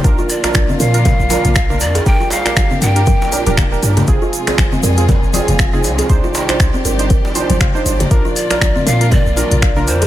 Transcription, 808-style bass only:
X:1
M:4/4
L:1/16
Q:"Swing 16ths" 1/4=119
K:Bbmix
V:1 name="808-style bass" clef=bass
B,,, z3 B,,, z B,,3 B,,, z B,,,3 F,, z | G,,, z3 G,,, z G,,3 z2 D,,,3 G,, z | F,,, z3 F,,, z F,,3 F,,, z F,,,3 C,, z | C,, z3 C,, z G,,,3 z2 G,,, z2 G,,, z |
B,,, z3 B,,, z B,,3 B,,, z B,,,3 F,, z |]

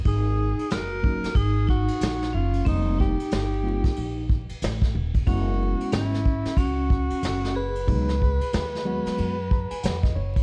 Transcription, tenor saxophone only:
X:1
M:4/4
L:1/8
Q:"Swing 16ths" 1/4=92
K:Gb
V:1 name="Tenor saxophone"
A2 B2 A G2 F | E =G4 z3 | G2 _F2 G3 c- | c6- c z |]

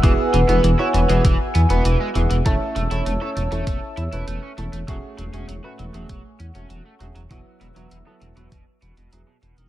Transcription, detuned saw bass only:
X:1
M:4/4
L:1/16
Q:1/4=99
K:E
V:1 name="Detuned saw bass" clef=bass
E,,, z E,,, E,,, E,,, z E,,, E,,, E,,, z E,, E,,, E,,, z E,,, E,,, | E,,, z E,,, E,,, E,,, z E,,, E,,, E,,, z E,, E,,, E,,, z E,,, E,,, | E,,, z E,,, E,,, E,,, z E,,, E,,, E,,, z E,, E,,, E,,, z E,,, E,,, | E,,, z E,,, E,,, E,,, z E,,, E,,, E,,, z E,,, E,,, E,,, z E,,, E,,, |]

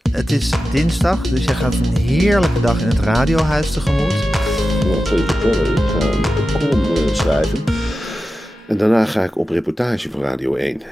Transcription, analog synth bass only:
X:1
M:4/4
L:1/16
Q:1/4=126
K:Bbm
V:1 name="Analog synth bass" clef=bass
B,,,2 B,, B,,, B,,,2 B,,,2 B,,,2 B,,,2 B,,,2 B,,,2 | B,,,2 B,,, B,,, B,,2 B,,, z F,,, z F,,,2 F,,,2 F,,,2 | A,,,2 A,, A,,, A,,,2 A,,,2 A,,,2 A,,,2 A,,,2 A,,,2 | A,,,2 A,,, A,,, A,,2 A,,, z A,,, z A,,,2 A,,,2 A,,, z |
B,,,2 z12 z2 |]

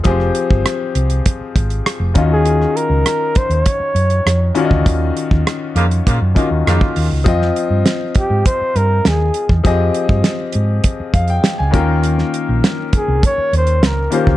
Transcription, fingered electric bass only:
X:1
M:4/4
L:1/16
Q:1/4=100
K:Ebmix
V:1 name="Fingered electric bass" clef=bass
F,,,2 z G,,, z2 C,,2 z2 A,,,2 z F,,, E,,2- | E,,2 z D,, z3 E,, z2 _G,,2 F,,2 z =D,, | E,,2 z E,, z2 F,,2 B,, _G,, z E,, F,, z E,, D,, | F,,2 z G,, z3 A,, z2 G,,2 E,,2 z _F,, |
F,,2 z G,, z2 A,,2 z2 F,,2 z D,, E,,2- | E,,2 z B,,, z3 C,, z2 E,,2 D,,2 z =D,, |]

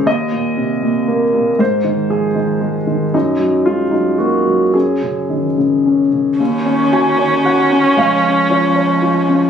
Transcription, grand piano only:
X:1
M:3/4
L:1/8
Q:1/4=114
K:Ebdor
V:1 name="Grand piano"
e6 | c2 A z3 | E2 F E G2 | A4- A z |
z2 a2 g2 | f2 d3 z |]
V:2 name="Grand piano" clef=bass
E,, B,, C, B,, B, B,, | A,, E, F, E, A, E, | G,, G, A, G, B, G, | G,, D, E, D, D D, |
E,, D G d G D | D,, D F d F D |]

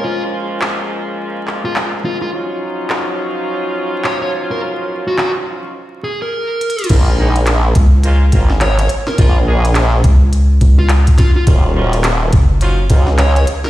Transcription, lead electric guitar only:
X:1
M:4/4
L:1/16
Q:"Swing 16ths" 1/4=105
K:Bbphr
V:1 name="Lead electric guitar"
F z8 z2 F z2 F F | z12 d d z B | z3 G G z4 z A B4- B | z12 d d z B |
F z8 z2 F z2 F F | z12 d d z B |]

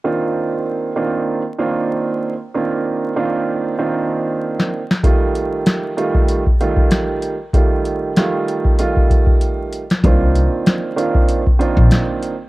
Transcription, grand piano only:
X:1
M:4/4
L:1/8
Q:"Swing 16ths" 1/4=96
K:Cdor
V:1 name="Grand piano"
[E,B,CDF]3 [E,B,CDF] z [E,B,CDF]2 z | [E,B,CDF]2 [E,B,CDF]2 [E,B,CDF]3 z | [E,G,A,F]3 [E,G,A,F] z [E,G,A,F]2 z | [E,G,A,F]2 [E,G,A,F]2 [E,G,A,F]3 z |
[E,B,CDF]3 [E,B,CDF] z [E,B,CDF]2 z |]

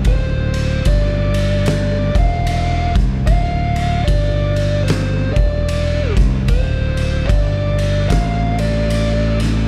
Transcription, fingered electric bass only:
X:1
M:4/4
L:1/8
Q:"Swing" 1/4=74
K:Dm
V:1 name="Fingered electric bass" clef=bass
D,,,2 G,,,3 E,,,2 C,, | D,,,2 G,,,3 E,,,2 C,, | D,,,2 G,,,2 A,,,4 |]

